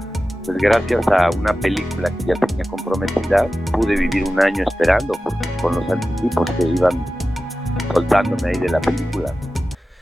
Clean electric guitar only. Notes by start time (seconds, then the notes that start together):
0.70 B3 E4 F#4
0.75 G#4 D#5
1.75 B3 E4 F#4 G#4 D#5
3.05 B3 E4 F#4
3.10 G#4 D#5
3.80 B3 E4 F#4 G#4
3.85 E5
5.40 B3 E4
5.45 G#4 C#5
6.47 B3 E4 G#4 C#5
7.76 B3 E4
7.80 G#4 A4 C#5
8.53 B3 E4 G#4 A4 E5
8.82 B3 E4 A4
8.86 B4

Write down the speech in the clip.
pues gracias a una película que ya tenía comprometida, pude vivir un año esperando por, con los anticipos que iban soltándome ahí de la película, ¿no?